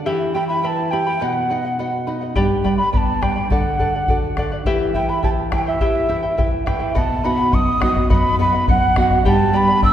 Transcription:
0.06 nylon-string guitar E3, charango E4 G4 E5 G5 B5
0.35 charango E4 E5 G5 B5, nylon-string guitar G4, quena G5
0.48 charango E4 E5 B5, quena B5
0.62 charango E4 E5 G5 B5, nylon-string guitar B4, quena A5 B5
0.91 charango E4 E5 G5 B5, nylon-string guitar G4, quena G5
1.07 charango E4 E5 B5
1.20 nylon-string guitar B2, charango B4 D#5 F#5, quena G5
1.25 quena F#5
1.50 nylon-string guitar D#4, charango B4 D#5 F#5
1.65 charango D#5 F#5
1.79 nylon-string guitar F#4, charango B4 D#5 F#5
2.07 nylon-string guitar D#4, charango B4 D#5 F#5
2.21 charango D#5 F#5
2.36 nylon-string guitar G2, charango G4 B4 D5 G5 B5, bombo low
2.64 nylon-string guitar G3, charango B4 D5 G5 B5, quena G5, bombo low
2.78 charango B4 D5 B5, quena B5
2.92 nylon-string guitar B3, charango B4 D5 G5 B5, quena B5, bombo low
2.97 quena A5
3.22 nylon-string guitar G3, charango B4 D5 G5 B5, quena G5, bombo rim, bombo low
3.36 charango B4 D5 B5
3.50 nylon-string guitar D3, charango A4 D5 F#5, quena F#5, bombo low
3.79 nylon-string guitar D4, charango A4 D5 F#5, bombo low
3.95 charango D5 F#5
4.08 nylon-string guitar F#4, charango A4 D5 F#5, bombo low
4.37 nylon-string guitar D4, charango A4 D5 F#5, bombo rim, bombo low
4.52 charango D5 F#5
4.65 nylon-string guitar E3, charango E4 G4 B4 E5 G5, bombo low
4.94 charango E4 B4 E5 G5, nylon-string guitar E4, quena G5, bombo low
5.09 charango E4 B4 G5, quena B5
5.23 charango E4 B4 E5 G5, nylon-string guitar G4, quena A5, bombo low
5.52 charango E4 B4 E5 G5, nylon-string guitar E4, quena G5, bombo rim, bombo low
5.67 charango E4 B4 G5, quena E5
5.80 nylon-string guitar E3, charango E4 G4 B4 E5 G5, bombo low
6.09 charango E4 B4 E5 G5, nylon-string guitar E4
6.23 charango E4 B4 G5
6.37 charango E4 B4 E5 G5, nylon-string guitar G4, bombo low
6.66 charango E4 B4 E5 G5, nylon-string guitar E4, quena G5, bombo rim, bombo low
6.80 charango E4 B4 G5
6.95 nylon-string guitar B2, charango B4 D#5 F#5, quena A5, bombo low
7.24 nylon-string guitar B3 D#4 F#4, charango B4 D#5 F#5, quena B5
7.38 charango D#5 F#5
7.52 nylon-string guitar F#2, charango B4 D#5 F#5, quena D#6, bombo low
7.80 nylon-string guitar B3 D#4 F#4, charango B4 D#5 F#5, quena D#6, bombo rim, bombo low
7.95 charango D#5 F#5, bombo low
8.10 nylon-string guitar F#2, charango B4 D#5 F#5, quena B5, bombo low
8.39 nylon-string guitar B3 D#4 F#4, charango B4 D#5 F#5, quena B5
8.53 charango D#5 F#5
8.68 nylon-string guitar F#2, charango B4 D#5 F#5, quena F#5, bombo low
8.96 nylon-string guitar B3 D#4 F#4, charango B4 D#5 F#5, quena F#5, bombo rim, bombo low
9.10 charango D#5 F#5, bombo low
9.25 nylon-string guitar G2, charango G4 B4 D5 G5 B5, quena A5, bombo low
9.53 nylon-string guitar B3 D4 G4, charango B4 D5 G5 B5, quena B5
9.68 charango B4 D5 B5
9.82 nylon-string guitar D3, charango B4 D5 G5 B5, quena E6, bombo low

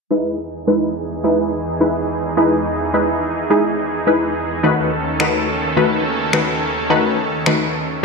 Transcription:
0.10 supersaw synth E2 E3 D#4 G#4, synth stab G#3 D#4 E4 B4
0.67 synth stab G#3 D#4 E4 B4
1.24 synth stab G#3 D#4 E4 B4
1.80 synth stab G#3 D#4 E4 B4
2.37 synth stab G#3 D#4 E4 B4
2.93 synth stab G#3 D#4 E4 B4
3.50 synth stab G#3 D#4 E4 G#4
4.07 synth stab G#3 D#4 E4 B4
4.63 supersaw synth D#2 D#3 C#4 A4, synth stab D#3 A3 D#4 F#4 B4
5.20 synth stab D#3 A3 D#4 F#4 B4, finger snap
5.77 synth stab D#3 A3 D#4 F#4 B4
6.33 synth stab D#3 A3 D#4 F#4 B4, finger snap
6.90 synth stab D#3 A3 D#4 F#4 B4
7.46 synth stab D#3 A3 D#4 F#4 B4, finger snap

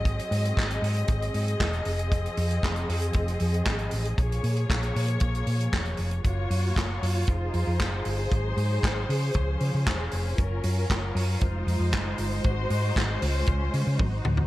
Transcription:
Already playing: fingered electric bass G#1, string section F#3 C4 G#4 D#5
0.05 kick, closed hi-hat
0.19 closed hi-hat
0.31 fingered electric bass G#2, open hi-hat
0.45 closed hi-hat
0.57 fingered electric bass G#1, kick, snare, clap
0.70 closed hi-hat
0.82 fingered electric bass G#2, open hi-hat
0.96 closed hi-hat
1.08 fingered electric bass G#1, kick, closed hi-hat
1.22 closed hi-hat
1.34 fingered electric bass G#2, open hi-hat
1.48 closed hi-hat
1.60 fingered electric bass E1, kick, snare, clap
1.73 closed hi-hat
1.85 fingered electric bass F1, string section F3 C4, open hi-hat
1.99 closed hi-hat
2.12 kick, closed hi-hat
2.26 closed hi-hat
2.37 fingered electric bass F2, open hi-hat
2.51 closed hi-hat
2.63 fingered electric bass F1, kick, snare, clap
2.76 closed hi-hat
2.89 fingered electric bass F2, open hi-hat
3.02 closed hi-hat
3.13 fingered electric bass F1, kick, closed hi-hat
3.28 closed hi-hat
3.40 fingered electric bass F2, open hi-hat
3.54 closed hi-hat
3.66 fingered electric bass G#1, kick, snare, clap
3.79 closed hi-hat
3.91 fingered electric bass A1, open hi-hat
4.05 closed hi-hat
4.17 fingered electric bass A#1, string section F3 A#3 C#5, kick, closed hi-hat
4.32 closed hi-hat
4.43 fingered electric bass A#2, open hi-hat
4.57 closed hi-hat
4.70 fingered electric bass A#1, kick, snare, clap
4.83 closed hi-hat
4.96 fingered electric bass A#2, open hi-hat
5.08 closed hi-hat
5.20 fingered electric bass A#1, kick, closed hi-hat
5.35 closed hi-hat
5.47 fingered electric bass A#2, open hi-hat
5.60 closed hi-hat
5.73 fingered electric bass E1, kick, snare, clap
5.85 closed hi-hat
5.97 fingered electric bass F1, open hi-hat
6.11 closed hi-hat
6.24 fingered electric bass F#1, string section A#3 F4 F#4 C#5, kick, closed hi-hat
6.50 fingered electric bass F#2, open hi-hat
6.76 fingered electric bass F#1, kick, snare, clap, closed hi-hat
7.03 fingered electric bass F#2, open hi-hat
7.27 fingered electric bass F1, string section D#4 G#4 C5, kick, closed hi-hat
7.54 fingered electric bass F2, open hi-hat
7.67 fingered electric bass F2
7.80 fingered electric bass F#1, kick, snare, clap, closed hi-hat
8.05 fingered electric bass G1, open hi-hat
8.31 fingered electric bass G#1, string section F#3 D#4, kick, closed hi-hat
8.57 fingered electric bass G#2, open hi-hat
8.83 fingered electric bass G#1, kick, snare, clap, closed hi-hat
9.08 fingered electric bass C#3, string section F3 C#4, open hi-hat
9.34 fingered electric bass C#2, kick, closed hi-hat
9.60 fingered electric bass C#3, open hi-hat
9.74 fingered electric bass C#3
9.87 fingered electric bass E1, kick, snare, clap
10.11 fingered electric bass F1, open hi-hat
10.38 fingered electric bass F#1, string section F#3 F4 A#4, kick, closed hi-hat
10.63 fingered electric bass F#2, open hi-hat
10.90 fingered electric bass F#1, kick, snare, clap, closed hi-hat
11.15 fingered electric bass F#2, open hi-hat
11.41 fingered electric bass F1, string section G#3 D#4 C5, kick, closed hi-hat
11.67 fingered electric bass F2, open hi-hat
11.80 fingered electric bass F2
11.93 fingered electric bass F#1, kick, snare, clap, closed hi-hat
12.18 fingered electric bass G1, open hi-hat
12.44 fingered electric bass G#1, string section D#4 F#4, kick, closed hi-hat
12.70 fingered electric bass G#2, open hi-hat
12.96 fingered electric bass G#1, kick, snare, clap, closed hi-hat
13.22 fingered electric bass C#2, string section C#4 F4, open hi-hat
13.46 fingered electric bass C#2, kick, closed hi-hat
13.74 fingered electric bass C#3, open hi-hat
13.87 fingered electric bass C#3
13.99 fingered electric bass G#1, string section D#4 F#4, kick, high tom
14.25 fingered electric bass D2, mid tom
14.37 floor tom

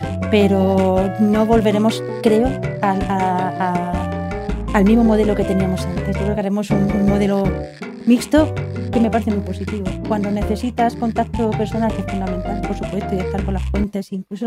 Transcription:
Already playing: grand piano E4 E5 E6
0.02 upright bass F#2, flute C5, vibraphone E5, high bongo, low bongo, high conga, short guiro
0.20 grand piano C#4 C#5 C#6, flute C5, vibraphone E5, high bongo, high conga, high timbale, short guiro, claves
0.39 grand piano E3 E4 E5, flute E5, vibraphone G5, high bongo, high conga, high timbale, long guiro
0.59 grand piano A#3 A#4 A#5, high bongo, high conga
0.78 high bongo, high conga, high timbale, short guiro, claves
0.93 upright bass A#2, grand piano E4 E5 E6, flute C#5, vibraphone F#5, high bongo, short guiro
0.98 high timbale
1.15 high conga, long guiro
1.31 upright bass A#2, grand piano C#4 C#5 C#6, flute C#5, vibraphone E5, low bongo, high conga, high timbale, claves
1.52 upright bass B2, low bongo, high conga, high timbale, low timbale, short guiro
1.71 grand piano D4 D5 D6, low bongo, short guiro
1.87 flute F#4, vibraphone B4, high bongo, high conga, high timbale, long guiro, claves
2.08 grand piano A3 A4 A5, high bongo, high conga
2.24 grand piano D3 D4, flute B4, vibraphone D5, high bongo, high conga, high timbale, short guiro
2.28 grand piano D5
2.43 upright bass B2, grand piano F#3 F#4 F#5, flute C5, vibraphone E5, high bongo, high conga, short guiro
2.61 flute B4, vibraphone D5, high bongo, high conga, low conga, high timbale, long guiro, claves
2.79 grand piano D4 D5 D6, flute D5, vibraphone F#5, high conga, high timbale
3.01 upright bass A#2, high bongo, low bongo, high conga, low timbale, short guiro
3.19 grand piano G#3 G#4 G#5, high bongo, high conga, high timbale, short guiro, claves
3.36 grand piano D3 D4 D5, flute D5, vibraphone F5, high bongo, high conga, high timbale, long guiro
3.55 grand piano F3 F4 F5, high bongo, high conga
3.73 flute D5, vibraphone F5, high bongo, high conga, high timbale, short guiro, claves
3.92 upright bass F2, grand piano D4 D5 D6, flute D5, vibraphone G5, high bongo, high timbale, short guiro
4.12 high bongo, high conga, long guiro
4.30 upright bass A#1, grand piano G#3 G#4 G#5, high bongo, high conga, high timbale, claves
4.49 upright bass A1, high bongo, low bongo, high conga, high timbale, short guiro
4.68 grand piano C4 C5 C6, high conga, short guiro
4.86 flute G4, vibraphone B4, high bongo, high conga, high timbale, long guiro, claves
5.05 grand piano G3 G4 G5, high bongo, high conga
5.23 grand piano C3 C4 C5, flute B4, vibraphone D5, high bongo, high conga, high timbale, short guiro
5.41 upright bass E2, grand piano E3 E4 E5, flute C5, vibraphone E5, high bongo, high conga, short guiro
5.60 high bongo, high conga, low conga, high timbale, long guiro, claves
5.78 grand piano C4 C5 C6, flute A4, vibraphone C5, high conga, low conga, high timbale
5.96 upright bass D2, flute B4, vibraphone D5, high bongo, low bongo, high conga, low timbale, short guiro
6.15 grand piano A#3 A#4 A#5, flute C5, vibraphone E5, high bongo, high conga, high timbale, short guiro, claves
6.70 upright bass D2, grand piano D4 F#4 A#4, vibraphone C5 D5 F#5, flute D5, low bongo, low conga, high timbale, long guiro, claves
6.88 upright bass D2, grand piano D4 F#4 A#4, vibraphone C5 D5 F#5, flute D5, low bongo, low conga, high timbale, long guiro, claves
7.07 upright bass D2, grand piano D4 F#4 A#4, vibraphone C5 D5 F#5, flute D5, low bongo, low conga, high timbale, long guiro, claves
7.44 upright bass D2, grand piano D4 F#4 A#4, vibraphone C5 D5 F#5, flute D5, low bongo, low conga, high timbale, long guiro, claves
7.81 grand piano G3 A3 B3, high bongo, high conga, high timbale, claves
8.00 high bongo, high conga
8.19 high bongo, high conga, high timbale, short guiro
8.37 upright bass G2, grand piano F#4 B4 D5 F#5, high bongo, high conga, short guiro
8.57 high bongo, high conga, low conga, high timbale, long guiro, claves
8.74 grand piano F#3 A3 B3, high timbale
8.93 upright bass F2, grand piano G4 B4 D5 G5, high bongo, low bongo, high conga, short guiro
9.11 high bongo, high conga, high timbale, short guiro, claves
9.29 grand piano G3 G#3 D#4, high bongo, high timbale, long guiro
9.48 high bongo, high conga
9.67 high bongo, high conga, high timbale, short guiro, claves
9.86 upright bass A#1, grand piano E4 E5, high bongo, high timbale, short guiro
10.02 grand piano G#3 C4 D4, high bongo, high conga, long guiro
10.23 high bongo, high conga, high timbale, claves
10.41 upright bass D#2, grand piano F4 C5 D5 F5, high bongo, low bongo, high conga, high timbale, short guiro
10.59 short guiro
10.77 grand piano F3 G3 D4, high bongo, high conga, high timbale, long guiro, claves
10.97 high bongo, high conga
11.15 high bongo, high conga, high timbale, short guiro
11.33 upright bass A#1, grand piano A5, high bongo, short guiro
11.52 grand piano G5, high bongo, high conga, low conga, high timbale, long guiro, claves
11.71 grand piano A#4, high conga, low conga, high timbale
11.89 upright bass G1, grand piano D5, high bongo, low bongo, high conga, short guiro
12.07 grand piano F5, high bongo, high conga, high timbale, short guiro, claves
12.27 grand piano D#5, high bongo, high conga, high timbale, long guiro
12.44 grand piano F3 B3 D#4 F5, high bongo, high conga
12.63 grand piano G5, high bongo, high conga, high timbale, short guiro, claves
12.83 upright bass D#2, grand piano E5, high bongo, high timbale, short guiro
13.01 grand piano F3 B3 D#4 F5, high bongo, high conga, long guiro
13.20 grand piano A#4, high bongo, high conga, high timbale, claves
13.38 upright bass C2, high bongo, low bongo, high conga, high timbale, short guiro
13.57 short guiro
13.74 grand piano D#3 A#3 D4, high bongo, high conga, high timbale, long guiro, claves

